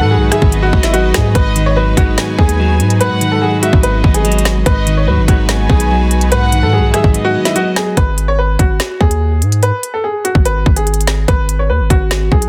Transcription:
Already playing: G#2 D#3 G#3 D#4 F#4 B4 F#5
0.01 G#2 A4
0.11 F#3 G#4
0.16 B1
0.32 G#3 G#4 E5, cross-stick, closed hi-hat
0.42 G#1, kick
0.52 B3 D#5, closed hi-hat
0.63 F#4
0.73 G#1 G#3, kick
0.83 E4, snare, closed hi-hat
0.93 F#3 F#4, closed hi-hat
1.14 G#2 G#4, kick, cross-stick, snare, closed hi-hat
1.35 G#1 G#2 G#3 B4 D#5, kick, closed hi-hat
1.56 D#3, closed hi-hat
1.66 C#5
1.76 F#3 B4
1.97 G#1 G#3 F#4, kick, closed hi-hat
2.18 B3 G#5, snare, closed hi-hat
2.38 D#2 G#3 G#4, kick
2.49 closed hi-hat
2.60 F#3
2.80 G#2, closed hi-hat
2.90 closed hi-hat
3.00 G#2 B4 F#5, closed hi-hat
3.21 D#3, closed hi-hat
3.32 A4
3.42 F#3 G#4
3.62 G#3 F#4 E5, closed hi-hat
3.73 G#1, kick
3.83 B3 B4 D#5, closed hi-hat
4.04 G#1 G#3, kick
4.14 G#4, closed hi-hat
4.25 F#3, closed hi-hat
4.32 closed hi-hat
4.38 closed hi-hat
4.45 snare, closed hi-hat
4.66 G#1 G#2 D#4 F#4 B4 D#5, kick, closed hi-hat
4.87 D#3, closed hi-hat
4.97 C#5
5.07 D#2 F#3 B4
5.18 G#1
5.28 G#1 G#3 F#4, kick, closed hi-hat
5.49 B3 G#5, snare, closed hi-hat
5.70 B1 G#3 G#4, kick
5.80 closed hi-hat
5.91 F#3
6.11 closed hi-hat
6.21 closed hi-hat
6.31 G#2 B4 F#5, closed hi-hat
6.52 D#3, closed hi-hat
6.63 G#2 A4
6.73 F#3 G#4
6.78 B1
6.94 G#3 G#4 E5, cross-stick, closed hi-hat
7.04 G#1, kick
7.14 B3 D#5, closed hi-hat
7.25 F#4
7.35 G#3
7.45 E4, snare, closed hi-hat
7.55 F#3 F#4, closed hi-hat
7.76 G#4, cross-stick, snare, closed hi-hat
7.97 G#1 B4, kick, closed hi-hat
8.18 closed hi-hat
8.28 C#5
8.39 B4
8.59 G#1 F#4, kick, closed hi-hat
8.80 snare, closed hi-hat
9.01 D#2 G#4, kick
9.11 closed hi-hat
9.42 G#2, closed hi-hat
9.52 closed hi-hat
9.63 B4, closed hi-hat
9.83 closed hi-hat
9.94 A4
10.04 G#4
10.25 F#4, closed hi-hat
10.35 G#1, kick
10.45 B4, closed hi-hat
10.66 G#1, kick
10.76 G#4, closed hi-hat
10.87 closed hi-hat
10.94 closed hi-hat
11.01 closed hi-hat
11.07 snare, closed hi-hat
11.28 G#1 B4, kick, closed hi-hat
11.49 closed hi-hat
11.59 C#5
11.70 D#2 B4
11.80 G#1
11.90 G#1 F#4, kick, closed hi-hat
12.11 snare, closed hi-hat
12.32 B1 G#4, kick
12.42 closed hi-hat

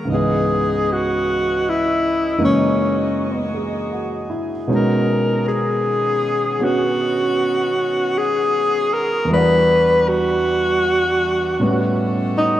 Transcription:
Already playing: D#3 F#3 G#3
0.05 C#2 G#2
0.09 E3 B3 C#4 B4 D#5
0.14 G#4 D#5
0.93 F#4
1.69 E4
2.38 F#2 C#3 E3 G#3 A#3 D#4 F#4 G#4
2.45 C#4
3.55 G#4
3.92 F#4
4.30 E4
4.67 B2 D#3 F#3 G#3 B3 C#4 D#4
4.75 A#4
5.48 G#4
6.59 F#3 B3
6.63 C#4 F#4
6.97 F#4
8.18 G#4
8.94 A#4
9.25 E2 E3
9.29 E3 G3 D4 B4
9.34 D4 F#4
10.08 F#4
11.56 A2 B2 G3 C#4 A4
11.61 G3 B3 C#4 F#4
12.38 D#4

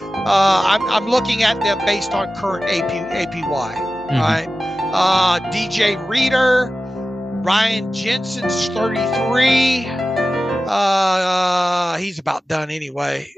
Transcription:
Already playing: G#1 D#3 C4 G#4 G#5 C6
0.14 G1 G5
0.48 E3 C4 A#4
0.62 A#5
0.81 E3 C4 A#4 C6
1.15 C2 A#5
1.49 E3 C4 A#4
1.61 A5
1.80 E3 C4 A#4 G5
2.11 A1 F5
2.48 F3 C4 A4
2.62 D5
2.79 F3 C4 A4 E5
3.11 A1 F5
3.43 F3 C4 A4 A5
3.76 F3 C4 A4 A5
4.09 A1 F5
4.45 D#3 C4 F4
4.60 G5
4.79 D#3 C4 F4 A5
5.11 A#1 G5
5.44 D3 A#3 F4 F5
5.81 D3 A#3 F4 D5
6.17 C2 E5
6.57 C3 G3 C4
6.95 C3 G3 C4
7.32 G2
7.70 C3 G3 C4
8.08 C3 G3 C4
8.42 F2 F4 D5
8.77 C3 A3 C4 F4 C5
8.96 G4 E5
9.13 C3 A3 C4 C5 G5
9.47 F2 A4 F5
9.84 C3 A3 C4
9.99 G4 E5
10.16 C3 A3 C4 F4 D5
10.33 D4 A#4
10.49 E2 E4 C5

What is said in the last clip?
Uh, I'm, I'm looking at them based on current AP, APY. Mm-hmm. Right. Uh, DJ Reader, Ryan Jensen's 33. Uh, he's about done anyway.